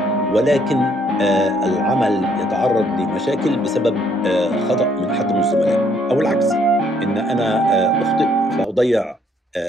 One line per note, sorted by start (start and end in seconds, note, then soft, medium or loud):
0.00 0.22 G#2 medium
0.00 0.23 G3 medium
0.00 0.22 C4 medium
0.00 0.20 D#4 medium
0.00 0.54 D#5 medium
0.22 0.50 G3 soft
0.22 0.51 C4 soft
0.22 0.51 D#4 medium
0.50 0.79 G#2 medium
0.50 0.80 G3 medium
0.50 0.79 C4 medium
0.50 0.77 D#4 medium
0.50 1.11 G5 loud
0.78 1.08 G3 soft
0.78 1.08 C4 medium
0.78 1.07 D#4 soft
1.08 1.37 G#2 medium
1.08 1.37 G3 medium
1.08 1.37 C4 medium
1.08 1.35 D#4 medium
1.08 1.66 G#5 loud
1.36 1.65 G3 soft
1.36 1.66 C4 soft
1.36 1.65 D#4 medium
1.64 1.94 G#2 medium
1.64 1.94 G3 medium
1.64 1.94 C4 soft
1.64 1.92 D#4 medium
1.64 2.19 G5 loud
1.93 2.21 G3 soft
1.93 2.22 C4 medium
1.93 2.22 D#4 medium
2.22 2.51 G#2 medium
2.22 2.51 G3 medium
2.22 2.51 C4 medium
2.22 2.49 D#4 medium
2.22 3.90 G5 medium
2.51 2.79 G3 soft
2.51 2.80 C4 medium
2.51 2.79 D#4 soft
2.79 3.08 G#2 medium
2.79 3.08 G3 medium
2.79 3.08 C4 medium
2.79 3.07 D#4 medium
3.08 3.37 G3 medium
3.08 3.37 C4 soft
3.08 3.37 D#4 medium
3.37 3.65 G#2 medium
3.37 3.66 G3 medium
3.37 3.65 C4 medium
3.37 3.63 D#4 medium
3.64 3.94 G3 soft
3.64 3.94 C4 soft
3.64 3.94 D#4 medium
3.94 4.22 G#2 medium
3.94 4.23 G3 medium
3.94 4.23 C4 medium
3.94 4.21 D#4 medium
4.22 4.51 G3 medium
4.22 4.52 C4 medium
4.22 4.51 D#4 medium
4.50 4.79 A#2 medium
4.50 4.80 G#3 medium
4.50 4.79 C#4 medium
4.50 4.78 F4 medium
4.50 5.10 D#5 medium
4.79 5.07 G#3 soft
4.79 5.08 C#4 soft
4.79 5.08 F4 medium
5.07 5.36 A#2 medium
5.07 5.37 G#3 medium
5.07 5.36 C#4 medium
5.07 5.34 F4 medium
5.07 5.53 F5 medium
5.36 5.65 G#3 soft
5.36 5.66 C#4 soft
5.36 5.65 F4 medium
5.52 5.65 C#5 medium
5.65 5.94 A#2 medium
5.65 5.94 G#3 medium
5.65 5.94 C#4 medium
5.65 5.93 F4 medium
5.65 6.47 C#5 medium
5.94 6.22 G#3 soft
5.94 6.23 C#4 soft
5.94 6.22 F4 medium
6.22 6.51 A#2 medium
6.22 6.52 G#3 medium
6.22 6.51 C#4 medium
6.22 6.50 F4 medium
6.50 6.80 G#3 soft
6.50 6.80 C#4 medium
6.50 6.80 F4 medium
6.50 6.77 F5 loud
6.79 7.08 D#3 medium
6.79 7.08 A#3 medium
6.79 7.08 C#4 medium
6.79 7.07 G4 medium
6.79 8.64 G5 loud
7.08 7.36 A#3 soft
7.08 7.37 C#4 soft
7.08 7.37 G4 medium
7.36 7.65 D#3 medium
7.36 7.65 A#3 medium
7.36 7.64 C#4 medium
7.36 7.63 G4 medium
7.64 7.92 A#3 soft
7.64 7.93 C#4 medium
7.64 7.93 G4 medium
7.93 8.22 D#3 medium
7.93 8.22 A#3 medium
7.93 8.21 C#4 medium
7.93 8.20 G4 medium
8.21 8.49 A#3 soft
8.21 8.51 C#4 medium
8.21 8.50 G4 medium
8.49 8.64 D#3 medium
8.49 8.64 A#3 medium
8.49 8.64 C#4 medium
8.49 8.64 G4 medium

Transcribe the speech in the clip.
ولكن آه، العمل يتعرض لمشاكل بسبب خطأ من حد من الزملاء. أو العكس إن أنا أخطئ فأضيع